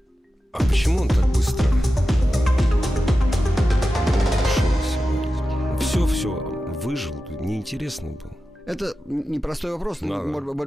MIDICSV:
0, 0, Header, 1, 8, 480
1, 0, Start_track
1, 0, Key_signature, -3, "minor"
1, 0, Tempo, 495868
1, 582, Time_signature, 4, 2, 24, 8
1, 9014, End_track
2, 0, Start_track
2, 0, Title_t, "Ambient pad"
2, 0, Program_c, 0, 92
2, 580, Note_on_c, 0, 72, 78
2, 580, Note_on_c, 0, 75, 71
2, 580, Note_on_c, 0, 86, 84
2, 2481, Note_off_c, 0, 72, 0
2, 2481, Note_off_c, 0, 86, 0
2, 2482, Note_off_c, 0, 75, 0
2, 2500, Note_on_c, 0, 77, 72
2, 2500, Note_on_c, 0, 80, 79
2, 2500, Note_on_c, 0, 84, 91
2, 3451, Note_off_c, 0, 77, 0
2, 3461, Note_on_c, 0, 75, 71
2, 4401, Note_off_c, 0, 84, 0
2, 4402, Note_off_c, 0, 80, 0
2, 4412, Note_off_c, 0, 75, 0
2, 4421, Note_on_c, 0, 60, 83
2, 4421, Note_on_c, 0, 67, 76
2, 4421, Note_on_c, 0, 74, 93
2, 7360, Note_off_c, 0, 60, 0
2, 7360, Note_off_c, 0, 74, 0
2, 7361, Note_off_c, 0, 67, 0
2, 9014, End_track
3, 0, Start_track
3, 0, Title_t, "Synth arpeggio sound"
3, 0, Program_c, 1, 84
3, 580, Note_on_c, 1, 60, 80
3, 634, Note_off_c, 1, 60, 0
3, 704, Note_on_c, 1, 67, 102
3, 809, Note_off_c, 1, 67, 0
3, 821, Note_on_c, 1, 67, 73
3, 910, Note_off_c, 1, 67, 0
3, 945, Note_on_c, 1, 67, 77
3, 1028, Note_off_c, 1, 67, 0
3, 1061, Note_on_c, 1, 72, 81
3, 1114, Note_off_c, 1, 72, 0
3, 1185, Note_on_c, 1, 60, 98
3, 1295, Note_off_c, 1, 60, 0
3, 1302, Note_on_c, 1, 67, 73
3, 1390, Note_off_c, 1, 67, 0
3, 1425, Note_on_c, 1, 67, 76
3, 1508, Note_off_c, 1, 67, 0
3, 1541, Note_on_c, 1, 72, 82
3, 1594, Note_off_c, 1, 72, 0
3, 1664, Note_on_c, 1, 60, 101
3, 1715, Note_off_c, 1, 60, 0
3, 1781, Note_on_c, 1, 67, 76
3, 1870, Note_off_c, 1, 67, 0
3, 1905, Note_on_c, 1, 62, 77
3, 1955, Note_off_c, 1, 62, 0
3, 2021, Note_on_c, 1, 60, 80
3, 2110, Note_off_c, 1, 60, 0
3, 2145, Note_on_c, 1, 60, 76
3, 2195, Note_off_c, 1, 60, 0
3, 2261, Note_on_c, 1, 75, 77
3, 2314, Note_off_c, 1, 75, 0
3, 2385, Note_on_c, 1, 72, 104
3, 2468, Note_off_c, 1, 72, 0
3, 2501, Note_on_c, 1, 60, 83
3, 2554, Note_off_c, 1, 60, 0
3, 2625, Note_on_c, 1, 68, 103
3, 2736, Note_off_c, 1, 68, 0
3, 2741, Note_on_c, 1, 67, 78
3, 2830, Note_off_c, 1, 67, 0
3, 2864, Note_on_c, 1, 68, 77
3, 2948, Note_off_c, 1, 68, 0
3, 2980, Note_on_c, 1, 72, 83
3, 3034, Note_off_c, 1, 72, 0
3, 3105, Note_on_c, 1, 60, 101
3, 3215, Note_off_c, 1, 60, 0
3, 3221, Note_on_c, 1, 67, 80
3, 3310, Note_off_c, 1, 67, 0
3, 3344, Note_on_c, 1, 67, 77
3, 3428, Note_off_c, 1, 67, 0
3, 3461, Note_on_c, 1, 72, 83
3, 3514, Note_off_c, 1, 72, 0
3, 3585, Note_on_c, 1, 60, 105
3, 3635, Note_off_c, 1, 60, 0
3, 3701, Note_on_c, 1, 67, 77
3, 3790, Note_off_c, 1, 67, 0
3, 3825, Note_on_c, 1, 62, 77
3, 3875, Note_off_c, 1, 62, 0
3, 3941, Note_on_c, 1, 60, 83
3, 4030, Note_off_c, 1, 60, 0
3, 4065, Note_on_c, 1, 60, 76
3, 4115, Note_off_c, 1, 60, 0
3, 4181, Note_on_c, 1, 75, 78
3, 4234, Note_off_c, 1, 75, 0
3, 4305, Note_on_c, 1, 72, 105
3, 4388, Note_off_c, 1, 72, 0
3, 4422, Note_on_c, 1, 60, 96
3, 4645, Note_off_c, 1, 60, 0
3, 9014, End_track
4, 0, Start_track
4, 0, Title_t, "Analog synth lead"
4, 0, Program_c, 2, 81
4, 580, Note_on_c, 2, 67, 110
4, 2020, Note_on_c, 2, 63, 107
4, 2034, Note_off_c, 2, 67, 0
4, 3368, Note_off_c, 2, 63, 0
4, 3460, Note_on_c, 2, 65, 102
4, 4328, Note_off_c, 2, 65, 0
4, 4420, Note_on_c, 2, 63, 104
4, 7359, Note_off_c, 2, 63, 0
4, 9014, End_track
5, 0, Start_track
5, 0, Title_t, "Synth drone"
5, 0, Program_c, 3, 95
5, 582, Note_on_c, 3, 48, 74
5, 582, Note_on_c, 3, 55, 76
5, 4410, Note_off_c, 3, 48, 0
5, 4410, Note_off_c, 3, 55, 0
5, 4421, Note_on_c, 3, 48, 79
5, 4422, Note_on_c, 3, 55, 77
5, 7361, Note_off_c, 3, 48, 0
5, 7361, Note_off_c, 3, 55, 0
5, 9014, End_track
6, 0, Start_track
6, 0, Title_t, "Analog synth bass"
6, 0, Program_c, 4, 38
6, 821, Note_on_c, 4, 36, 86
6, 919, Note_off_c, 4, 36, 0
6, 946, Note_on_c, 4, 36, 79
6, 1037, Note_off_c, 4, 36, 0
6, 1302, Note_on_c, 4, 36, 90
6, 1399, Note_off_c, 4, 36, 0
6, 1425, Note_on_c, 4, 36, 82
6, 1517, Note_off_c, 4, 36, 0
6, 1666, Note_on_c, 4, 36, 73
6, 1757, Note_off_c, 4, 36, 0
6, 1782, Note_on_c, 4, 36, 92
6, 1879, Note_off_c, 4, 36, 0
6, 1905, Note_on_c, 4, 31, 84
6, 1997, Note_off_c, 4, 31, 0
6, 2262, Note_on_c, 4, 36, 89
6, 2359, Note_off_c, 4, 36, 0
6, 2385, Note_on_c, 4, 36, 82
6, 2476, Note_off_c, 4, 36, 0
6, 2741, Note_on_c, 4, 29, 92
6, 2839, Note_off_c, 4, 29, 0
6, 2865, Note_on_c, 4, 29, 83
6, 2957, Note_off_c, 4, 29, 0
6, 3222, Note_on_c, 4, 29, 90
6, 3319, Note_off_c, 4, 29, 0
6, 3345, Note_on_c, 4, 29, 84
6, 3437, Note_off_c, 4, 29, 0
6, 3586, Note_on_c, 4, 32, 77
6, 3677, Note_off_c, 4, 32, 0
6, 3702, Note_on_c, 4, 32, 97
6, 3799, Note_off_c, 4, 32, 0
6, 3826, Note_on_c, 4, 39, 85
6, 3917, Note_off_c, 4, 39, 0
6, 4182, Note_on_c, 4, 32, 96
6, 4279, Note_off_c, 4, 32, 0
6, 4305, Note_on_c, 4, 32, 85
6, 4397, Note_off_c, 4, 32, 0
6, 9014, End_track
7, 0, Start_track
7, 0, Title_t, "Riser"
7, 0, Program_c, 5, 103
7, 581, Note_on_c, 5, 60, 79
7, 4421, Note_off_c, 5, 60, 0
7, 9014, End_track
8, 0, Start_track
8, 0, Title_t, "Drums"
8, 581, Note_on_c, 9, 36, 115
8, 582, Note_on_c, 9, 38, 45
8, 582, Note_on_c, 9, 82, 44
8, 678, Note_off_c, 9, 36, 0
8, 678, Note_off_c, 9, 38, 0
8, 678, Note_off_c, 9, 82, 0
8, 706, Note_on_c, 9, 82, 22
8, 802, Note_off_c, 9, 82, 0
8, 822, Note_on_c, 9, 46, 100
8, 822, Note_on_c, 9, 82, 78
8, 919, Note_off_c, 9, 46, 0
8, 919, Note_off_c, 9, 82, 0
8, 945, Note_on_c, 9, 82, 35
8, 1042, Note_off_c, 9, 82, 0
8, 1061, Note_on_c, 9, 36, 116
8, 1062, Note_on_c, 9, 38, 49
8, 1062, Note_on_c, 9, 82, 45
8, 1158, Note_off_c, 9, 36, 0
8, 1159, Note_off_c, 9, 38, 0
8, 1159, Note_off_c, 9, 82, 0
8, 1185, Note_on_c, 9, 82, 22
8, 1282, Note_off_c, 9, 82, 0
8, 1301, Note_on_c, 9, 46, 101
8, 1301, Note_on_c, 9, 82, 78
8, 1398, Note_off_c, 9, 46, 0
8, 1398, Note_off_c, 9, 82, 0
8, 1425, Note_on_c, 9, 82, 32
8, 1522, Note_off_c, 9, 82, 0
8, 1541, Note_on_c, 9, 36, 113
8, 1541, Note_on_c, 9, 38, 55
8, 1541, Note_on_c, 9, 82, 44
8, 1638, Note_off_c, 9, 36, 0
8, 1638, Note_off_c, 9, 38, 0
8, 1638, Note_off_c, 9, 82, 0
8, 1665, Note_on_c, 9, 82, 23
8, 1762, Note_off_c, 9, 82, 0
8, 1781, Note_on_c, 9, 46, 101
8, 1781, Note_on_c, 9, 82, 79
8, 1878, Note_off_c, 9, 46, 0
8, 1878, Note_off_c, 9, 82, 0
8, 1905, Note_on_c, 9, 82, 34
8, 2002, Note_off_c, 9, 82, 0
8, 2021, Note_on_c, 9, 36, 119
8, 2021, Note_on_c, 9, 38, 64
8, 2021, Note_on_c, 9, 82, 46
8, 2118, Note_off_c, 9, 36, 0
8, 2118, Note_off_c, 9, 38, 0
8, 2118, Note_off_c, 9, 82, 0
8, 2145, Note_on_c, 9, 82, 24
8, 2242, Note_off_c, 9, 82, 0
8, 2261, Note_on_c, 9, 46, 107
8, 2261, Note_on_c, 9, 82, 80
8, 2358, Note_off_c, 9, 46, 0
8, 2358, Note_off_c, 9, 82, 0
8, 2385, Note_on_c, 9, 82, 32
8, 2482, Note_off_c, 9, 82, 0
8, 2501, Note_on_c, 9, 36, 122
8, 2502, Note_on_c, 9, 38, 69
8, 2502, Note_on_c, 9, 82, 44
8, 2598, Note_off_c, 9, 36, 0
8, 2598, Note_off_c, 9, 38, 0
8, 2598, Note_off_c, 9, 82, 0
8, 2625, Note_on_c, 9, 82, 22
8, 2722, Note_off_c, 9, 82, 0
8, 2741, Note_on_c, 9, 38, 78
8, 2741, Note_on_c, 9, 46, 109
8, 2741, Note_on_c, 9, 82, 80
8, 2838, Note_off_c, 9, 38, 0
8, 2838, Note_off_c, 9, 46, 0
8, 2838, Note_off_c, 9, 82, 0
8, 2865, Note_on_c, 9, 82, 33
8, 2962, Note_off_c, 9, 82, 0
8, 2981, Note_on_c, 9, 36, 127
8, 2981, Note_on_c, 9, 38, 82
8, 2981, Note_on_c, 9, 82, 45
8, 3078, Note_off_c, 9, 36, 0
8, 3078, Note_off_c, 9, 38, 0
8, 3078, Note_off_c, 9, 82, 0
8, 3105, Note_on_c, 9, 82, 22
8, 3202, Note_off_c, 9, 82, 0
8, 3221, Note_on_c, 9, 38, 91
8, 3221, Note_on_c, 9, 46, 108
8, 3221, Note_on_c, 9, 82, 82
8, 3318, Note_off_c, 9, 38, 0
8, 3318, Note_off_c, 9, 46, 0
8, 3318, Note_off_c, 9, 82, 0
8, 3344, Note_on_c, 9, 82, 34
8, 3441, Note_off_c, 9, 82, 0
8, 3460, Note_on_c, 9, 38, 94
8, 3460, Note_on_c, 9, 82, 45
8, 3461, Note_on_c, 9, 36, 122
8, 3557, Note_off_c, 9, 38, 0
8, 3557, Note_off_c, 9, 82, 0
8, 3558, Note_off_c, 9, 36, 0
8, 3585, Note_on_c, 9, 38, 82
8, 3585, Note_on_c, 9, 82, 22
8, 3681, Note_off_c, 9, 38, 0
8, 3681, Note_off_c, 9, 82, 0
8, 3701, Note_on_c, 9, 38, 98
8, 3701, Note_on_c, 9, 46, 109
8, 3701, Note_on_c, 9, 82, 81
8, 3798, Note_off_c, 9, 38, 0
8, 3798, Note_off_c, 9, 46, 0
8, 3798, Note_off_c, 9, 82, 0
8, 3824, Note_on_c, 9, 38, 90
8, 3824, Note_on_c, 9, 82, 34
8, 3921, Note_off_c, 9, 38, 0
8, 3921, Note_off_c, 9, 82, 0
8, 3941, Note_on_c, 9, 36, 124
8, 3941, Note_on_c, 9, 38, 99
8, 3941, Note_on_c, 9, 82, 47
8, 4002, Note_off_c, 9, 38, 0
8, 4002, Note_on_c, 9, 38, 91
8, 4037, Note_off_c, 9, 82, 0
8, 4038, Note_off_c, 9, 36, 0
8, 4065, Note_off_c, 9, 38, 0
8, 4065, Note_on_c, 9, 38, 91
8, 4065, Note_on_c, 9, 82, 23
8, 4123, Note_off_c, 9, 38, 0
8, 4123, Note_on_c, 9, 38, 96
8, 4162, Note_off_c, 9, 82, 0
8, 4181, Note_off_c, 9, 38, 0
8, 4181, Note_on_c, 9, 38, 104
8, 4181, Note_on_c, 9, 46, 114
8, 4181, Note_on_c, 9, 82, 81
8, 4243, Note_off_c, 9, 38, 0
8, 4243, Note_on_c, 9, 38, 98
8, 4278, Note_off_c, 9, 46, 0
8, 4278, Note_off_c, 9, 82, 0
8, 4305, Note_off_c, 9, 38, 0
8, 4305, Note_on_c, 9, 38, 93
8, 4305, Note_on_c, 9, 82, 32
8, 4363, Note_off_c, 9, 38, 0
8, 4363, Note_on_c, 9, 38, 93
8, 4401, Note_off_c, 9, 82, 0
8, 4421, Note_on_c, 9, 49, 81
8, 4422, Note_on_c, 9, 36, 117
8, 4460, Note_off_c, 9, 38, 0
8, 4518, Note_off_c, 9, 36, 0
8, 4518, Note_off_c, 9, 49, 0
8, 5622, Note_on_c, 9, 38, 61
8, 5718, Note_off_c, 9, 38, 0
8, 5745, Note_on_c, 9, 36, 78
8, 5842, Note_off_c, 9, 36, 0
8, 9014, End_track
0, 0, End_of_file